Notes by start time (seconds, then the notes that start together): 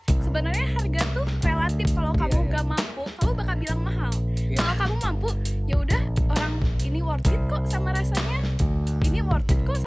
0.08 C2, kick, closed hi-hat
0.54 closed hi-hat
0.79 closed hi-hat
0.99 snare, clap, closed hi-hat
1.27 snare
1.42 D2, kick, closed hi-hat
1.69 closed hi-hat
1.85 kick, closed hi-hat
2.14 kick
2.31 C2, kick, closed hi-hat
2.58 closed hi-hat
2.77 snare, clap, closed hi-hat
3.06 snare
3.21 A#1, kick, closed hi-hat
3.67 A#1, closed hi-hat
4.12 closed hi-hat
4.37 closed hi-hat
4.57 snare, clap, closed hi-hat
4.85 snare
5.01 G1, closed hi-hat
5.28 closed hi-hat
5.45 closed hi-hat
5.73 kick
5.90 A#1, kick, closed hi-hat
6.16 kick, closed hi-hat
6.36 snare, clap, closed hi-hat
6.62 kick, snare
6.80 C2, closed hi-hat
7.25 C2, kick, closed hi-hat
7.70 closed hi-hat
7.95 closed hi-hat
8.15 snare, clap, closed hi-hat
8.43 snare
8.59 D2, kick, closed hi-hat
8.87 closed hi-hat
9.02 kick, closed hi-hat
9.31 kick
9.49 C2, kick, closed hi-hat
9.75 closed hi-hat